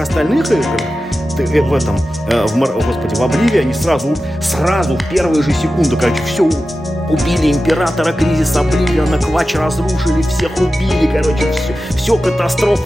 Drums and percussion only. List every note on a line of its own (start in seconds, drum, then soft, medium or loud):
0.11 kick loud
0.11 shaker soft
0.45 shaker medium
0.62 shaker soft
0.79 finger snap medium
0.79 shaker soft
1.12 kick loud
1.12 shaker medium
1.30 shaker soft
1.46 shaker soft
1.80 shaker medium
1.97 kick loud
1.97 shaker soft
2.14 shaker soft
2.31 finger snap medium
2.47 shaker medium
2.65 shaker soft
2.80 kick loud
2.80 shaker soft
3.15 shaker medium
3.32 shaker soft
3.48 finger snap medium
3.48 shaker soft
3.81 kick loud
3.81 shaker medium
3.99 shaker soft
4.15 kick medium
4.15 shaker soft
4.49 shaker medium
4.66 shaker soft
4.83 shaker soft
5.00 finger snap medium
5.00 kick loud
5.16 shaker medium
5.34 shaker soft
5.50 kick loud
5.50 shaker soft
5.84 shaker medium
6.01 shaker soft
6.17 finger snap medium
6.17 shaker soft
6.51 kick loud
6.51 shaker medium
6.69 shaker soft
6.85 shaker soft
7.18 kick medium
7.18 shaker medium
7.36 kick loud
7.36 shaker soft
7.53 shaker soft
7.70 finger snap medium
7.87 shaker medium
8.04 shaker soft
8.20 kick loud
8.20 shaker soft
8.54 shaker medium
8.71 shaker soft
8.87 finger snap medium
8.87 shaker soft
9.21 kick loud
9.21 shaker medium
9.39 shaker soft
9.54 kick medium
9.54 shaker soft
9.89 shaker medium
10.07 shaker soft
10.23 shaker soft
10.39 finger snap medium
10.39 kick loud
10.56 shaker medium
10.73 claves medium
10.73 shaker soft
10.89 kick loud
10.89 shaker soft
11.23 shaker medium
11.41 claves medium
11.41 shaker soft
11.57 finger snap medium
11.57 shaker soft
11.90 kick loud
11.90 shaker medium
12.08 shaker soft
12.25 shaker soft
12.58 claves medium
12.58 shaker medium
12.75 kick medium
12.75 shaker soft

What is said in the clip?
остальных играх ты, mm-hmm. в этом, э, в, господи, в Обливе они сразу, сразу в первые же секунды, короче, все Убили императора, кризис Обливиана, Квач разрушили, всех убили, короче, все, все катастроф.